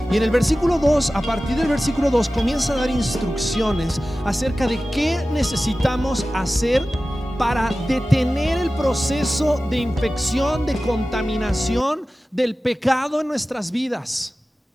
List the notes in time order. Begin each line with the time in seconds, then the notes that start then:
Already playing: B1 B2 F#3 B3 D4 F#4 G#4 B4 C#5 F#5 C#6
0.09 B3 D4 F#4 C#5 F5, snare
0.47 D#1 A#2 D#3 A#3 C#4 D#4 F#4 D#5 F5 G5, kick
0.55 G4
0.67 floor tom
0.86 D#3, floor tom
1.24 A#3 A#4
1.43 D#1, floor tom
1.62 A#3 C#4 D#4 G4, snare
2.00 A#1
2.37 D#1 A#3 C#4 D#4 G#4 G5, kick, floor tom
2.75 A#3 C#4 D#4 F4 G4
2.95 floor tom
3.13 A#3 C#4 D#4 F4, snare
3.54 G#4
3.71 floor tom
3.89 G#1 G#2 D#3 B3 D#4 F#4 G#4 D#5 G#5, kick, floor tom
4.28 B3
4.47 G#1, floor tom
4.65 B3 D#4 F#4 G#4 A#4, snare
5.04 D#2
5.41 G#1 F#3 B3 D#4 F#4 G#4 A#4, kick, floor tom
5.79 B3 D#4 F#4 G#4 B4, kick
5.98 floor tom
6.17 B3 D#4 F#4 G#4, snare
6.42 A#4
6.56 kick
6.74 C#5, floor tom
6.93 F#1 F#2 C#3 G#3 C#4 F#4 G#4 F5 C#6, kick, floor tom
7.32 C#4
7.50 F#1, floor tom
7.69 G#3 C#4 F#4 G#4 D#5, snare
8.07 C#2
8.45 F#3 G#3 C#4 F#4 G#4 C#5, kick, floor tom
8.82 C#2 G#3 C#4 F#4 G#4
9.02 floor tom
9.21 G#3 C#4 F#4 A#4, snare
9.78 floor tom
9.96 B1 B2 F#3 B3 D4 F#4 B4 D5 F#5, kick, floor tom
10.36 D4 B4
10.54 B1, floor tom
10.72 B3 C#4 D4 F#4 G#4 F5, snare
11.11 F#1 F#4
11.49 B1 F#3 B3 C#4 D4 F#4, kick, floor tom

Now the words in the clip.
Y en el versículo 2, a partir del versículo 2, comienza a dar instrucciones acerca de qué necesitamos hacer para detener el proceso de infección, de contaminación del pecado en nuestras vidas.